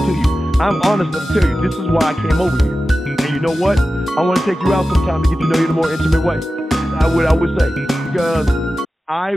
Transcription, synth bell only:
Already playing: A#5
0.25 C#6
0.71 D#6
1.14 F6
1.43 D#6
2.02 D#6
2.32 F6
2.90 F#6
3.79 F6
4.08 C#6
4.61 B5
4.67 A#5
4.90 D#6
4.96 C#6
5.42 D#6
5.84 F6
6.14 F#6
6.72 D#6
7.02 F6
7.60 F#6
8.50 F6
8.78 C#6

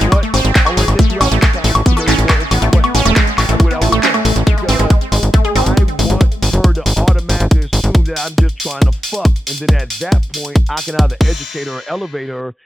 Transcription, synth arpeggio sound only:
0.01 G#3
0.23 A3
0.34 C4
0.45 C4
0.56 C4
0.66 G#4
0.77 G#4
0.99 A3
1.10 A3
1.21 C#4
1.32 A3
1.42 A3
1.64 A3
1.86 B3
1.97 A4
2.08 C#4
2.29 A3
2.51 B3
2.62 A3
2.73 A3
2.84 B3
2.95 C#4
3.05 A3
3.16 G#3
3.49 A3
3.71 B3
3.82 A3
3.92 A3
4.03 C#4
4.14 A3
4.25 A3
4.47 G#3
4.58 G#3
4.69 C4
4.79 G#3
4.90 G#3
5.12 G#3
5.34 A3
5.45 G#4
5.56 C4
5.77 G#3
5.99 A3
6.10 G#3

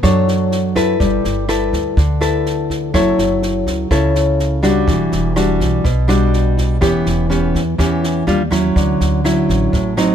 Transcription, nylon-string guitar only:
0.03 F#3 D4 A4 C#5
0.76 E4 A4 B4
1.00 G3
1.48 E4 A4 B4
1.97 D3
2.21 E4 A4 B4
2.94 F#3 E4 A4 C#5
3.91 C#3 E4 A4 C#5
4.63 G3 D4 F#4
4.87 E3
5.36 G3 D4 F#4
5.84 B2
6.08 G3 D4 F#4
6.81 E3 B3 C#4 G4
7.30 B3 C#4 G4
7.78 E3 B3 C#4 G4
8.27 G3 D4 F4
8.51 F#3 C#4 E4
8.76 D3
9.24 F#3 C#4 E4
9.72 A2
9.97 F#3 C4 D#4

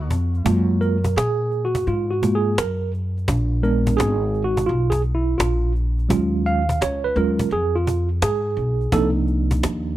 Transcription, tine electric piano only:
0.45 G#3 A#3 F4
0.81 A#4
1.17 G#4
1.65 F#4
1.88 F4
2.11 F#4
2.22 G#3 A#3 F4
2.35 G#4
2.58 A#4
3.63 G#3 B3 D4 A#4
3.97 G#4
4.44 F#4
4.66 F4
4.90 G#4
5.15 E4
5.38 F4
6.09 F#3 G#3 C#4 F4
6.46 F5
6.82 C#5
7.04 B4
7.16 F#3 G#3 C#4 F4 A#4
7.52 G#4
7.75 F4
8.23 G#4
8.93 F3 A#3 D4 D#4 A4

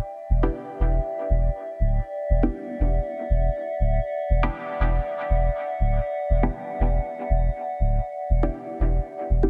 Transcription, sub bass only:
0.29 E1
0.79 E1
1.29 E1
1.79 D1
2.29 E1
2.79 E1
3.29 E1
3.79 D1
4.29 E1
4.79 E1
5.29 E1
5.79 D1
6.29 E1
6.79 E1
7.29 E1
7.79 D1
8.29 E1
8.79 E1
9.29 E1

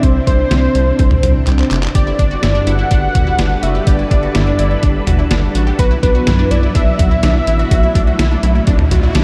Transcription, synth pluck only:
1.95 G4
2.07 E4
2.19 D4
2.31 F#4
2.43 E4
2.55 D4
2.67 E4
2.79 E4
2.91 D4
3.15 F#4
3.27 E4
3.39 D4
3.63 F#4
3.75 G4
3.87 G4
3.99 E4
4.11 D4
4.23 F#4
4.35 E4
4.47 D4
4.59 E4
4.71 E4
4.83 D4
5.07 F#4
5.19 E4
5.31 D4
5.55 F#4
5.67 G4
5.79 F#4
5.91 E4
6.03 D4
6.15 F#4
6.27 E4
6.39 D4
6.51 E4
6.63 E4
6.75 D4
6.99 F#4
7.11 E4
7.23 D4
7.47 E4
7.59 F#4
7.71 F#4
7.83 E4
7.95 D4
8.07 F#4
8.19 E4
8.31 D4
8.43 E4
8.55 E4
8.67 D4
8.91 F#4
9.03 E4
9.15 D4

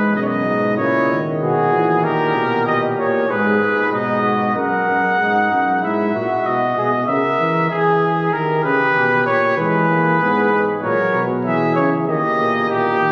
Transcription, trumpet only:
Already playing: B4
0.16 D#5
0.22 C#5
0.28 D#5
0.78 C#5
1.41 G#4
2.04 A#4
2.67 D#5
2.99 C#5
3.31 B4
3.93 D#5
4.56 F#5
5.84 E5
6.46 D#5
7.07 E5
7.71 G#4
8.33 A#4
8.64 B4
9.27 C#5
9.57 B4
10.82 C#5
11.45 E5
11.76 C#5
12.08 D#5
12.69 G4

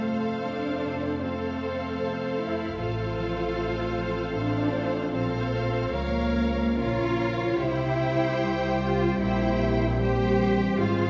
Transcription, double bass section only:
Already playing: F2
2.80 A1
5.14 A#1
5.93 C#2
6.80 A#1
7.62 C2
9.22 A#1
10.78 G#1

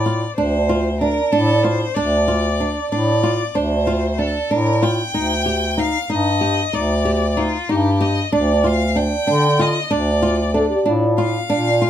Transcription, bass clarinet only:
Already playing: A2
0.38 D2
1.33 A2
1.97 D2
2.91 A2
3.55 D2
4.50 A2
5.14 D2
6.10 G2
6.74 D2
7.69 G2
8.33 D2
9.28 D3
9.92 D2
10.86 A2
11.50 A#2

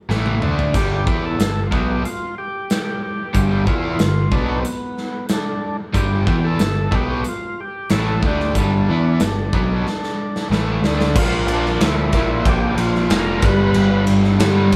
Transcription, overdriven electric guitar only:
0.09 A2 E3 A3
0.42 D3 A3 D4
0.75 G2 D3 G3
1.07 E3 B3 E4
1.39 G2 D3
1.71 B2 F#3 B3
3.34 G2 D3 G3
3.66 E3 B3 E4
3.98 G2 D3
4.32 B2 F#3 B3
5.93 G2 D3 G3
6.27 E3 B3 E4
6.59 G2 D3
6.91 B2 F#3 B3
7.90 A2 E3 A3
8.24 D3 A3 D4
8.55 G2 D3 G3
8.89 E3 B3 E4
9.22 G2 D3
9.54 B2 F#3 B3
10.52 A2 E3 A3
10.84 D3 A3 D4
11.17 A#2 F3 A#3
12.14 A#2 F3 A#3
13.10 A#2 F3
13.14 A#3
13.43 G2 D3 G3
14.39 G2 D3 G3

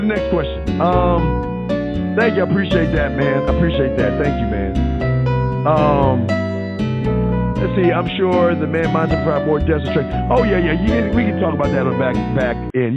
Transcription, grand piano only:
Already playing: F#5
0.16 C#5
0.92 A4
1.18 B4
1.69 D5
2.20 E5
2.71 D5
3.21 C5
3.74 C#5
4.00 D#5
4.26 F5
5.01 E5
5.26 B4
5.77 C5
6.03 D5
6.29 E5
7.06 A4
7.32 B4
7.58 C5
7.84 F#5
8.34 F#5
8.85 F#5
9.11 E5
9.36 D5
9.88 E5
10.13 F#5
10.38 E5
10.91 D5
11.92 B4

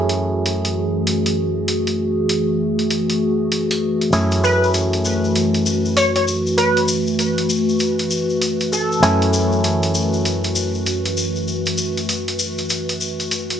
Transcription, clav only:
Already playing: F#2 A3 C#4 E4 G#4
4.13 F#2 A3 C#4 E4 G#4
9.03 F#2 A3 C#4 E4 G#5

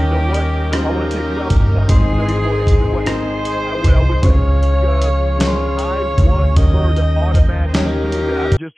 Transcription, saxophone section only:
Already playing: C#4 G4 A#4
0.75 A#3 C#4 G4
1.92 C4 D#4 G#4
7.75 A#3 C#4 G4

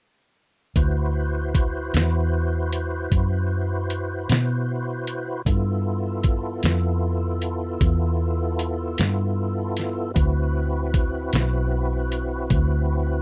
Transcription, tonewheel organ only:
0.76 E4 F#4 B4 C5
5.46 B3 E4 F4 A4
10.14 C4 E4 F#4 B4

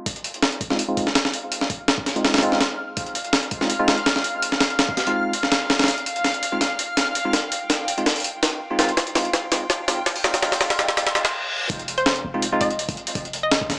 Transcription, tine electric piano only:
0.70 G#3 C4 D#4 F4
0.88 G#3 C4 D#4 F4
2.16 G#3 C4 D#4 F4
2.43 G#3 C4 D#4 F4
3.61 G#3 C4 D#4 F4
3.79 G#3 C4 D#4 F4
5.07 G#3 C4 D#4 F4
6.52 G#3 C4 D#4 F4
7.25 G#3 C4 D#4 F4
7.98 G#3 C4 D#4 F4
8.71 G#3 C4 D#4 F4
8.79 G#3 C4 D#4 F4
9.15 G#3 C4 D#4 F4
9.52 G#3 C4 D#4 F4
9.88 G#3 C4 D#4 F4
10.25 G#3 C4 D#4 F4
10.42 G#3 C4 D#4 F4
10.61 G#3 C4 D#4 F4
10.79 G#3 C4 D#4 F4
10.97 G#3 C4 D#4 F4
11.15 G#3 C4 D#4 F4
12.34 G#3 C4 D#4 F4
12.52 G#3 C4 D#4 F4

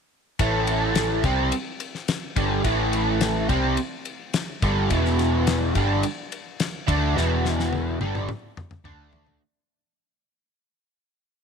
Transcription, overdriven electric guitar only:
0.40 A2 E3 A3
1.24 C3 G3 C4
2.36 G2 D3 G3
2.64 A2 E3 A3
3.49 C3 G3 C4
4.63 G2 D3 G3
4.91 E2 B2 E3
5.75 G2 D3 G3
6.88 D3 A3 D4
7.16 E2 B2 E3
8.01 G2 D3 G3
8.84 D3 A3 D4

